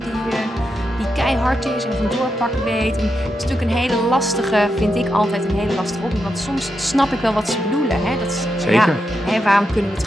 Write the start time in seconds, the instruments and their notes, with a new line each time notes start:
Already playing: string section D3 G3 A#3 F4, tine electric piano G3 D4 A#4 A5
0.14 analog synth bass G1, tine electric piano A5 D6, ride
0.31 tine electric piano G5 C6, snare, ride
0.57 analog synth bass A1, tine electric piano F5 A#5, kick, ride
0.76 analog synth bass A#1, ride
1.03 analog synth bass B1, tine electric piano D5 G5, ride
1.17 analog synth bass C2, tine electric piano C3 C4 A#4, string section C3 E4, clean electric guitar E5, kick, ride
1.23 tine electric piano D5 D#5
1.31 tine electric piano E5
1.45 ride
1.66 clean electric guitar D5, ride
1.92 analog synth bass A#1, ride
2.05 clean electric guitar B4
2.11 clean electric guitar C5, snare, ride
2.38 ride
2.53 analog synth bass C2, clean electric guitar D5, kick
2.57 ride
2.81 analog synth bass C2, kick, ride
2.99 ride
3.25 kick, ride
3.43 analog synth bass E2, kick, snare, ride
3.72 clean electric guitar C5, ride
3.88 analog synth bass F#1, string section E3 F#3 G#3, tine electric piano F#3 G#3 C#4 A4 E5, clean electric guitar A#4, snare, ride
3.97 tine electric piano A#4
4.15 ride
4.34 clean electric guitar G4, open hi-hat, ride
4.62 ride
4.76 analog synth bass F1, string section D#3 F3 G3 F4, tine electric piano F3 F4 G4, kick, hi-hat pedal, ride
4.81 tine electric piano A4 D#5
5.03 ride
5.23 ride
5.50 analog synth bass A1, kick, ride
5.69 snare, ride
5.96 ride
6.11 analog synth bass G1, kick
6.16 ride
6.40 analog synth bass G1, ride
6.57 ride
6.84 ride
7.02 analog synth bass G1, ride
7.31 ride
7.47 clean electric guitar A4, snare, ride
7.73 ride
7.89 analog synth bass F1, string section D3 C4, tine electric piano F3 F4 A4, kick, crash
7.93 clean electric guitar C5, tine electric piano C5 D5
8.20 ride
8.36 hi-hat pedal, ride
8.61 ride
8.81 ride
9.08 analog synth bass A1, snare, ride
9.27 snare, ride
9.54 ride
9.70 analog synth bass G1, string section D4, kick
9.74 ride
9.97 analog synth bass G1, kick, ride